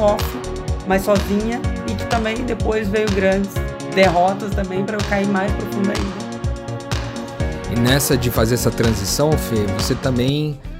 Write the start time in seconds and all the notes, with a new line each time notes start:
Already playing: D#1 D#3 F#3 A#3 C#4 F#4
0.08 A#3 D#4 F#4 C#5, closed hi-hat
0.20 D#2, kick, clap, closed hi-hat
0.32 closed hi-hat
0.44 D#1, closed hi-hat
0.56 closed hi-hat
0.68 D#2, kick, closed hi-hat
0.80 closed hi-hat
0.92 D#1
1.04 closed hi-hat
1.16 D#2, kick, clap, closed hi-hat
1.28 closed hi-hat
1.40 D#1, closed hi-hat
1.52 closed hi-hat
1.64 F#2 A#3 C#4 F#4 C#5, kick, closed hi-hat
1.76 closed hi-hat
1.88 F#1, closed hi-hat
2.00 A#3 C#4 F#4 C#5, closed hi-hat
2.12 F#2, kick, clap, closed hi-hat
2.24 closed hi-hat
2.36 F#1, closed hi-hat
2.48 closed hi-hat
2.60 F#2, kick, closed hi-hat
2.72 closed hi-hat
2.84 F#1
2.96 closed hi-hat
3.08 F#2, kick, clap, closed hi-hat
3.20 closed hi-hat
3.32 F#1, closed hi-hat
3.44 closed hi-hat
3.56 C#2 F3 G#3 C#4 F4 C#5, kick, closed hi-hat
3.68 closed hi-hat
3.80 C#3, closed hi-hat
3.92 G#3 C#4 F4 C#5, closed hi-hat
4.04 C#2, kick, clap, closed hi-hat
4.16 closed hi-hat
4.28 C#3, closed hi-hat
4.40 closed hi-hat
4.52 C#2, kick, closed hi-hat
4.64 closed hi-hat
4.76 C#3
4.88 closed hi-hat
5.00 C#2, kick, clap, closed hi-hat
5.12 closed hi-hat
5.24 C#3, closed hi-hat
5.36 closed hi-hat
5.48 A#1 A#3 C#4 F4 C#5, kick, closed hi-hat
5.60 closed hi-hat
5.72 A#2, closed hi-hat
5.84 A#3 C#4 F4 C#5, closed hi-hat
5.96 A#1, kick, clap, closed hi-hat
6.08 closed hi-hat
6.20 A#2, closed hi-hat
6.32 closed hi-hat
6.44 A#1, kick, closed hi-hat
6.56 closed hi-hat
6.68 A#2, closed hi-hat
6.80 closed hi-hat
6.92 A#1, kick, clap, closed hi-hat
7.04 closed hi-hat
7.16 A#2, closed hi-hat
7.28 closed hi-hat
7.40 D#2 D#3 F#3 A#3 D#4 F#4 C#5, kick, closed hi-hat
7.52 closed hi-hat
7.64 D#1, closed hi-hat
7.76 A#3 D#4 F#4 C#5, closed hi-hat
7.88 D#2, kick, clap, closed hi-hat
8.00 closed hi-hat
8.12 D#1, closed hi-hat
8.24 closed hi-hat
8.36 D#2, kick, closed hi-hat
8.48 closed hi-hat
8.60 D#1
8.72 closed hi-hat
8.84 D#2, kick, clap, closed hi-hat
8.96 closed hi-hat
9.08 D#1, closed hi-hat
9.20 closed hi-hat
9.32 F#2 A#3 C#4 F#4 C#5, kick, closed hi-hat
9.44 closed hi-hat
9.56 F#1, closed hi-hat
9.68 A#3 C#4 F#4 C#5, closed hi-hat
9.80 F#2, kick, clap, closed hi-hat
9.92 closed hi-hat
10.04 F#1, closed hi-hat
10.16 closed hi-hat